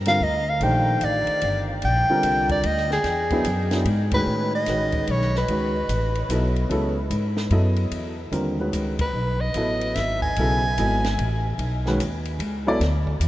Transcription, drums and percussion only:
0.05 snare soft
0.05 ride medium
0.61 ride medium
1.01 hi-hat pedal soft
1.01 ride medium
1.27 ride soft
1.41 ride medium
1.82 ride medium
2.23 hi-hat pedal soft
2.23 ride medium
2.49 kick soft
2.49 ride soft
2.63 ride medium
2.77 snare soft
2.91 snare soft
3.04 snare soft
3.04 ride medium
3.30 kick soft
3.30 ride soft
3.44 hi-hat pedal soft
3.44 ride medium
3.71 snare medium
3.71 ride soft
3.85 ride medium
4.11 kick medium
4.11 ride medium
4.66 snare soft
4.66 hi-hat pedal soft
4.66 ride medium
4.92 kick medium
4.92 ride soft
5.07 ride medium
5.21 snare soft
5.35 snare soft
5.48 ride medium
5.89 hi-hat pedal medium
5.89 ride medium
6.15 ride soft
6.30 hi-hat pedal medium
6.30 ride medium
6.56 ride soft
6.71 ride medium
7.11 hi-hat pedal soft
7.11 ride medium
7.37 snare soft
7.50 ride medium
7.76 ride soft
7.91 ride medium
8.32 hi-hat pedal soft
8.32 ride medium
8.73 hi-hat pedal medium
8.73 ride medium
8.99 kick medium
8.99 ride medium
9.54 hi-hat pedal soft
9.54 ride medium
9.81 ride soft
9.95 snare soft
9.95 ride medium
10.22 kick medium
10.36 ride medium
10.78 hi-hat pedal medium
10.78 ride medium
11.04 snare medium
11.04 ride soft
11.19 ride medium
11.59 ride medium
11.86 snare soft
12.00 hi-hat pedal medium
12.00 ride medium
12.25 ride soft
12.40 ride medium
12.81 snare soft
12.81 ride medium
13.07 kick medium
13.21 hi-hat pedal medium
13.21 ride medium

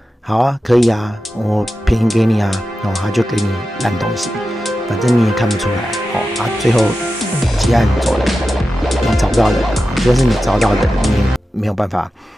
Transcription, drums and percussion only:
0.83 closed hi-hat medium
1.25 closed hi-hat medium
1.68 closed hi-hat medium
2.10 closed hi-hat medium
2.53 closed hi-hat medium
2.95 closed hi-hat medium
3.38 closed hi-hat medium
3.80 closed hi-hat medium
4.23 closed hi-hat medium
4.66 closed hi-hat medium
5.08 closed hi-hat medium
5.51 closed hi-hat medium
5.93 closed hi-hat medium
6.36 closed hi-hat medium
6.78 closed hi-hat medium
7.21 closed hi-hat medium
7.21 high tom medium
7.32 mid tom medium
7.42 kick loud
7.42 crash loud
7.54 cross-stick medium
7.64 closed hi-hat medium
8.06 open hi-hat loud
8.27 snare loud
8.49 closed hi-hat medium
8.60 kick medium
8.60 cross-stick medium
8.91 closed hi-hat medium
9.12 kick loud
9.24 cross-stick medium
9.34 closed hi-hat medium
9.76 kick medium
9.76 open hi-hat loud
9.98 snare loud
10.19 closed hi-hat medium
10.30 cross-stick soft
10.30 snare soft
10.61 closed hi-hat medium
10.83 kick loud
10.94 cross-stick medium
11.04 closed hi-hat medium

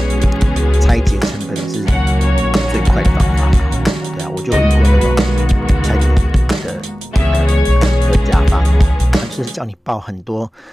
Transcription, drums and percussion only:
0.10 closed hi-hat soft
0.21 kick medium
0.21 closed hi-hat medium
0.41 kick loud
0.41 closed hi-hat medium
0.56 closed hi-hat medium
0.73 closed hi-hat medium
0.89 kick loud
0.89 closed hi-hat medium
1.07 kick medium
1.07 closed hi-hat medium
1.22 snare loud
1.22 clap loud
1.40 closed hi-hat medium
1.56 snare soft
1.56 closed hi-hat medium
1.73 closed hi-hat medium
1.88 kick loud
1.88 closed hi-hat loud
2.07 closed hi-hat medium
2.21 closed hi-hat medium
2.37 closed hi-hat medium
2.55 snare loud
2.55 clap medium
2.74 closed hi-hat soft
2.85 kick medium
2.85 closed hi-hat medium
3.04 kick loud
3.04 closed hi-hat medium
3.20 kick medium
3.20 closed hi-hat medium
3.37 closed hi-hat medium
3.53 kick loud
3.53 closed hi-hat medium
3.72 closed hi-hat medium
3.86 snare loud
3.86 clap medium
4.04 closed hi-hat medium
4.19 closed hi-hat medium
4.37 closed hi-hat medium
4.51 closed hi-hat loud
4.70 closed hi-hat medium
4.84 closed hi-hat medium
5.01 closed hi-hat medium
5.18 snare loud
5.18 clap medium
5.37 closed hi-hat soft
5.49 kick medium
5.49 closed hi-hat medium
5.68 kick loud
5.68 closed hi-hat medium
5.84 closed hi-hat medium
6.01 closed hi-hat medium
6.17 kick loud
6.17 closed hi-hat medium
6.34 kick medium
6.34 closed hi-hat medium
6.50 snare loud
6.50 clap medium
6.68 closed hi-hat medium
6.83 closed hi-hat medium
7.01 closed hi-hat medium
7.15 kick loud
7.15 closed hi-hat loud
7.34 closed hi-hat medium
7.48 closed hi-hat medium
7.65 closed hi-hat medium
7.82 snare loud
7.82 clap loud
8.01 closed hi-hat soft
8.13 kick medium
8.13 closed hi-hat medium
8.32 kick loud
8.32 closed hi-hat medium
8.47 kick loud
8.47 closed hi-hat loud
8.65 closed hi-hat medium
8.81 kick loud
8.81 closed hi-hat medium
9.00 closed hi-hat medium
9.14 snare loud
9.14 clap loud
9.32 closed hi-hat medium
9.47 closed hi-hat medium

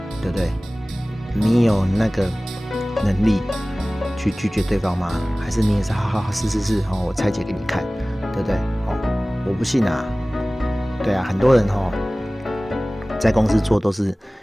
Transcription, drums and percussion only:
0.11 tambourine medium
0.37 tambourine medium
0.63 tambourine soft
0.89 tambourine soft
1.42 tambourine medium
1.69 tambourine soft
1.95 tambourine soft
2.21 tambourine medium
2.47 tambourine medium
2.74 tambourine soft
2.99 tambourine soft
3.52 tambourine medium
3.80 tambourine soft
4.05 tambourine soft
4.32 tambourine medium
4.58 tambourine medium
4.84 tambourine soft
5.09 tambourine medium
5.37 tambourine soft
5.62 tambourine medium
5.90 tambourine soft
6.15 tambourine soft
6.41 tambourine medium
6.66 tambourine medium
6.93 tambourine soft

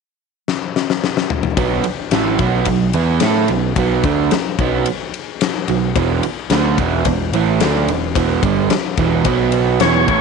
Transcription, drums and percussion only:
0.48 snare medium
0.76 snare medium
0.90 snare medium
1.04 snare loud
1.17 snare loud
1.30 mid tom medium
1.43 mid tom medium
1.57 kick loud
1.57 ride medium
1.84 ride medium
2.11 snare loud
2.11 ride medium
2.39 kick loud
2.39 ride medium
2.65 kick medium
2.65 ride loud
2.93 ride medium
3.20 snare loud
3.20 ride loud
3.48 ride medium
3.76 kick medium
3.76 ride medium
4.03 kick loud
4.03 ride medium
4.31 snare loud
4.31 ride medium
4.59 kick loud
4.59 ride medium
4.86 ride medium
5.14 ride medium
5.41 snare loud
5.41 ride medium
5.68 ride medium
5.96 kick loud
5.96 ride medium
5.96 cowbell medium
6.23 ride medium
6.50 snare loud
6.50 ride medium
6.50 cowbell medium
6.78 kick loud
6.78 ride medium
7.05 kick medium
7.05 ride medium
7.05 cowbell medium
7.33 ride medium
7.33 cowbell medium
7.60 snare loud
7.60 ride loud
7.60 cowbell medium
7.88 ride medium
8.15 kick loud
8.15 ride medium
8.15 cowbell medium
8.43 kick loud
8.43 ride medium
8.70 snare loud
8.70 ride medium
8.70 cowbell medium
8.97 kick loud
8.97 ride medium
9.25 kick loud
9.25 ride medium
9.25 cowbell loud
9.52 ride medium
9.52 cowbell medium
9.80 snare loud
9.80 ride medium
9.80 cowbell medium
10.08 kick loud
10.08 ride medium

